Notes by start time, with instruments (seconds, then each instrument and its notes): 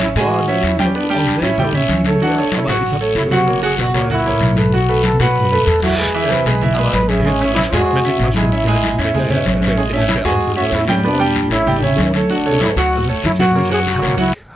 Already playing: upright bass A1, grand piano C#4 C#5 E5
0.00 trombone E4, high conga, short guiro
0.15 upright bass A2, grand piano G#3 G#4 G#5, trombone F#4, short guiro
0.31 high conga, long guiro
0.47 grand piano C#4 C#5 E5, high conga
0.63 upright bass E2, trombone E4, high conga, short guiro
0.79 grand piano G3 G4 G5, trombone C#4, high conga, short guiro
0.95 grand piano B3 B4 D5, trombone D4, high conga, long guiro
1.10 grand piano G3 G4 G5, high conga
1.26 high conga, short guiro
1.42 upright bass A1, grand piano C#4 C#5 E5, trombone E4, high conga, short guiro
1.58 grand piano G3 G4 G5, high conga, low conga, long guiro
1.73 trombone C#4, grand piano C#4 C#5 E5, high conga, low conga
1.89 upright bass D2, high conga, short guiro
2.04 grand piano A3 A4 C#5, high conga, short guiro
2.20 grand piano F#3 F#4 F#5, trombone D4, high conga, long guiro
2.36 grand piano A3 A4 C#5, high conga
2.52 trombone E4, high conga, short guiro
2.67 upright bass A1, grand piano F#3 F#4 F#5, trombone F#4, short guiro
2.83 high conga, long guiro
2.99 grand piano A3 A4 C#5, high conga
3.15 upright bass F#1, trombone E4, high conga, short guiro
3.31 grand piano F#3 F#4 F#5, trombone F#4, high conga, short guiro
3.46 grand piano A#3 A#4 C#5, high conga, long guiro
3.62 grand piano F#3 F#4 F#5, trombone G#4, high conga
3.78 trombone F#4, high conga, short guiro
3.94 upright bass C#2, grand piano A#3 A#4 C#5, high conga, short guiro
4.10 grand piano F#3 F#4 F#5, trombone E4, high conga, low conga, long guiro
4.26 grand piano A#3 A#4 C#5, high conga
4.40 upright bass B1, high conga, short guiro
4.56 grand piano A3 A4 B4, high conga, short guiro
4.72 grand piano F#3 F#4 F#5, trombone F#4, high conga, long guiro
4.88 grand piano A3 A4 B4, high conga
5.04 trombone A4, high conga, short guiro
5.20 upright bass B2, grand piano F#3 F#4 F#5, trombone B4, short guiro
5.36 high conga, long guiro
5.52 grand piano A3 A4 B4, high conga
5.66 upright bass E2, trombone A4, high conga, short guiro
5.82 grand piano E3 E4 E5, trombone F#4, high conga, short guiro
5.98 grand piano G#3 G#4 B4, trombone G#4, high conga, long guiro
6.14 grand piano E3 E4 E5, high conga
6.30 trombone B4, high conga, short guiro
6.46 upright bass B1, grand piano G#3 G#4 B4, high conga, short guiro
6.61 grand piano E3 E4 E5, high conga, low conga, long guiro
6.78 grand piano G#3 G#4 B4, high conga
6.93 upright bass A1, trombone B4, high conga, short guiro
7.09 grand piano C#4 C#5 E5, trombone G#4, high conga, short guiro
7.24 grand piano G#3 G#4 G#5, trombone C#4, high conga, long guiro
7.41 grand piano C#4 C#5 E5, high conga
7.55 trombone E4, high conga, short guiro
7.70 upright bass E2, grand piano G#3 G#4 G#5, trombone F#4, short guiro
7.88 high conga, long guiro
8.04 grand piano C#4 C#5 E5, high conga
8.19 upright bass A1, high conga, short guiro
8.33 grand piano G#3 G#4 G#5, trombone E4, high conga, short guiro
8.52 grand piano C#4 C#5 E5, high conga, long guiro
8.67 grand piano G#3 G#4 G#5, high conga
8.83 high conga, short guiro
8.98 upright bass E2, grand piano C#4 C#5 E5, high conga, short guiro
9.14 grand piano G#3 G#4 G#5, high conga, low conga, long guiro
9.30 grand piano C#4 C#5 E5, high conga, low conga
9.46 upright bass A1, high conga, short guiro
9.61 grand piano C#4 C#5 E5, high conga, short guiro
9.77 grand piano G#3 G#4 G#5, trombone C#4, high conga, long guiro
9.93 grand piano C#4 C#5 E5, trombone D4, high conga
10.08 trombone E4, high conga, short guiro
10.24 upright bass E2, grand piano G#3 G#4 G#5, trombone F#4, short guiro
10.41 high conga, long guiro
10.56 grand piano C#4 C#5 E5, trombone F#4, high conga
10.72 upright bass E2, trombone E4, high conga, short guiro
10.88 grand piano G3 G4 G5, trombone C#4, high conga, short guiro
11.03 grand piano B3 B4 D5, trombone D4, high conga, long guiro
11.19 grand piano G3 G4 G5, high conga
11.35 high conga, short guiro
11.50 upright bass A1, grand piano C#4 C#5 E5, trombone E4, high conga, short guiro
11.67 grand piano G3 G4 G5, high conga, low conga, long guiro
11.82 trombone C#4, grand piano C#4 C#5 E5, high conga, low conga
11.98 upright bass D2, high conga, short guiro
12.14 grand piano A3 A4 C#5, high conga, short guiro
12.29 grand piano F#3 F#4 F#5, trombone D4, high conga, long guiro
12.46 grand piano A3 A4 C#5, high conga
12.61 trombone E4, high conga, short guiro
12.76 upright bass D2, grand piano F#3 F#4 F#5, trombone F#4, short guiro
12.93 high conga, long guiro
13.08 grand piano A3 A4 C#5, high conga
13.24 upright bass F#2, trombone E4, high conga, short guiro
13.39 grand piano F#3 F#4 F#5, trombone F#4, high conga, short guiro
13.55 grand piano A#3 A#4 C#5, high conga, long guiro
13.71 grand piano F#3 F#4 F#5, trombone G#4, high conga
13.87 trombone F#4, high conga, short guiro
14.02 upright bass C#2, grand piano A#3 A#4 C#5, high conga, short guiro
14.17 grand piano F#3 F#4 F#5, trombone E4, high conga, long guiro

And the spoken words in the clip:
Boah, nagel mich nicht fest, aus welcher und wie, woher. Aber ich habe äh, da mal äh, wen drüber reden. Ähm, aber Pilze, Mushrooms, Magic Mushrooms, die halt irgendwelche Ja, ja, okay, äh, Effekte ja. auslösen. Oder hier Mohn, so. Mohn, genau. Also es gibt ja durchaus Tabak.